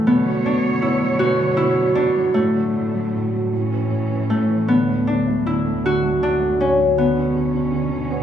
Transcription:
Already playing: E3 A3 C#4
0.07 B2 D3 B3 C#5
0.26 F#3
0.45 B2 D4
0.64 F#3
0.82 B2 E4
1.02 F#3
1.19 B2 F#4
1.41 F#3
1.57 B2 E4
1.78 F#3
1.95 B2 D4
2.16 F#3
2.34 A2 D3 F#3 A3
2.55 F#3
2.76 A2
2.94 F#3
3.14 A2
3.33 F#3
3.52 A2 E3 C#4
3.72 E3
3.91 A2
4.11 E3
4.30 A2 A3
4.49 E3
4.68 D2 D3 F#3 B3
4.88 A3
5.07 D3 D4
5.28 A3
5.46 D3 E4
5.65 A3
5.84 D3 F#4
6.03 A3
6.21 D3 D4
6.40 A3
6.58 D3 C#4
6.77 A3
6.96 B2 D3 B3 C#4
7.14 D3
7.34 D3
7.53 D3
7.72 D3
7.91 D3
8.10 B3

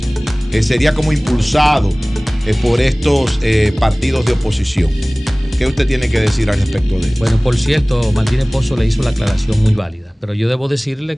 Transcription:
Already playing: C#3 G#3 A#3 C4 F4
0.02 A#1, snare, open hi-hat, ride
0.16 cross-stick, closed hi-hat
0.27 kick, snare, clap, ride
0.41 closed hi-hat
0.52 A#1, open hi-hat, ride
0.66 closed hi-hat
0.77 C3 G3 A3 B3 E4, kick, open hi-hat
0.91 closed hi-hat, ride
1.02 A1, open hi-hat, ride
1.16 C3 G3 A3 B3 E4, closed hi-hat
1.27 kick, snare, clap, ride
1.41 clap, closed hi-hat
1.52 A1, kick, open hi-hat, ride
1.66 cross-stick, closed hi-hat
1.77 kick, ride, reverse cymbal
1.91 closed hi-hat
2.02 A1, open hi-hat, ride
2.16 cross-stick, closed hi-hat
2.27 kick, snare, clap, ride
2.41 closed hi-hat, ride
2.52 A1 C3 G3 A3 B3 F#4, open hi-hat, ride
2.66 closed hi-hat
2.77 F3 C4 D4 E4 A4, kick, ride
2.91 ride
3.02 D2, open hi-hat, ride
3.16 F3 C4 D4 E4 A4, closed hi-hat
3.27 kick, snare, clap, ride
3.52 D2, open hi-hat, ride
3.66 cross-stick, closed hi-hat
3.78 kick, ride
3.91 snare, closed hi-hat
4.02 D2, snare, open hi-hat, ride
4.16 cross-stick, closed hi-hat
4.27 kick, snare, clap, ride
4.41 closed hi-hat
4.52 C2, open hi-hat, ride
4.66 closed hi-hat
4.77 D#3 A#3 C4 D4 G4, kick, open hi-hat
4.91 ride
5.02 C2, open hi-hat, ride
5.16 D#3 A#3 C4 D4 G4, closed hi-hat
5.28 kick, snare, clap, ride
5.52 C2, kick, open hi-hat, ride
5.66 cross-stick, closed hi-hat
5.77 kick, ride
5.91 closed hi-hat
6.02 C2, open hi-hat, ride
6.16 cross-stick, closed hi-hat
6.27 kick, snare, clap, ride
6.41 closed hi-hat, ride
6.52 C2, open hi-hat, ride
6.66 closed hi-hat
6.77 C#3 G#3 A#3 C4 F4, kick, ride
6.91 ride
7.02 A#1, open hi-hat, ride
7.16 C#3 G#3 A#3 C4 F4, closed hi-hat
7.27 kick, snare, clap, ride
7.52 A#1, open hi-hat, ride
7.66 cross-stick, closed hi-hat
7.77 kick, ride
7.91 snare, closed hi-hat
8.02 A#1, snare, open hi-hat, ride
8.16 cross-stick, closed hi-hat
8.27 kick, snare, clap, ride
8.41 closed hi-hat
8.52 A#1, open hi-hat, ride
8.66 closed hi-hat
8.77 C3 G3 A3 B3 E4, kick, open hi-hat
8.90 ride
9.02 A1, open hi-hat, ride
9.16 C3 G3 A3 B3 E4, closed hi-hat
9.28 kick, snare, clap, ride
9.41 closed hi-hat
9.52 A1, kick, open hi-hat, ride
9.66 cross-stick, closed hi-hat

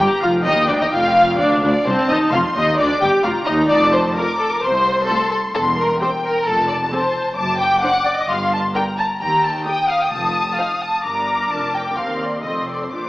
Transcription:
Already playing: G4
0.00 A#5
0.21 F1 F2 F4 F5
0.45 D#2 D#4 D#5 G5
0.67 D2 D4 D5
0.80 D#2 D#4 D#5
0.91 F1 F2 F4 F5
1.39 D2 D4 D5 F5
1.62 D2 D4 D5
1.85 C2 C4 C5 A5
2.08 D#2 D#4 D#5
2.32 F1 F2 F4 F5 C6
2.55 D#2 D#4 D#5
2.78 D2 D4 D5 D6
3.01 G1 G2 G4 G5
3.23 F1 F2 F4 F5 A#5
3.46 D#2 D#4 D#5
3.69 F1 F2 D5 A5
3.94 C5
4.15 A3 F4 A#4 D6
4.39 A4
4.51 A#4
4.64 C2 C5 C6
5.07 A3 F4 A4
5.31 A4
5.54 E1 E2 A4 C6
5.77 A#4
6.00 C4 G4 C5 G5
6.24 A#4
6.46 F1 F2 A4 A5
6.68 D5
6.92 C4 A4 C5
7.37 F#1 F#2 A5 D6
7.59 G5
7.82 D4 C5 F#5
8.06 D5
8.19 D#5
8.28 G1 G2 F5 C6
8.53 A5
8.74 D4 A#4 G5 A#5
8.98 A5
9.21 D#2 G5 A#5
9.45 A5
9.65 D#4 G4 G5 D#6
9.90 F5
10.02 G5
10.12 F1 F2 A5
10.57 D#4 C5 F5
10.82 A5
11.05 G1 G2 D4 A#4 A#5 D6
11.50 F1 F2 A5
11.75 G5
11.96 D#2 C4 A#4 F5 C6
12.21 D5
12.44 F1 F2 C4 A4 D#5 C6
12.70 D5
12.82 C5
12.93 A#1 A#2 D4 F4 C5 D6

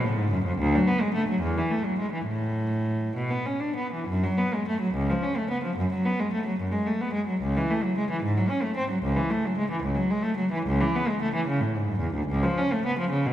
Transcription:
0.04 A2
0.17 G#2
0.31 F#2
0.45 F2
0.58 D2
0.75 F#3
0.87 B3
1.01 G#3
1.14 A3
1.29 F#3
1.42 E2
1.58 E3
1.70 A3
1.85 F#3
1.99 G#3
2.13 E3
2.26 A2
3.16 B2
3.31 B3
3.45 C#4
3.60 D4
3.76 B3
3.93 E3
4.08 F#2
4.23 F#3
4.38 B3
4.54 G#3
4.68 A3
4.80 F#3
4.94 C#2
5.10 F3
5.23 C#4
5.37 A3
5.50 B3
5.64 F3
5.76 F#2
5.93 F#3
6.05 B3
6.20 G#3
6.33 A3
6.46 F#3
6.60 F#2
6.72 G#3
6.86 A3
7.01 B3
7.13 G#3
7.27 F#3
7.41 C#2
7.56 E3
7.70 A3
7.83 F#3
7.98 G#3
8.11 E3
8.23 G#2
8.37 F#3
8.49 C#4
8.62 A3
8.77 C4
8.91 F#3
9.03 C#2
9.16 E3
9.30 A3
9.45 F#3
9.58 G#3
9.71 E3
9.83 C#2
9.95 F#3
10.10 G#3
10.23 A3
10.37 F#3
10.52 E3
10.66 C#2
10.81 E3
10.95 B3
11.08 G#3
11.22 A3
11.34 E3
11.48 C#3
11.61 A2
11.74 G#2
11.87 F#2
12.00 E2
12.14 D2
12.28 C#2
12.43 F3
12.57 C#4
12.72 A3
12.86 B3
12.99 F3
13.10 C#3
13.26 B2

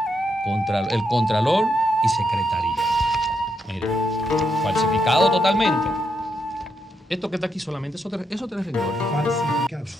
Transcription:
0.06 F#5
0.20 G5
0.92 A#5
1.06 A5
2.13 A#5
2.77 A#5
3.82 A2
3.88 A5
4.30 D#3
4.75 A3
5.20 A#3
5.65 D#4
8.74 A#2 A#5
9.00 G3
9.25 A#3
9.48 D4

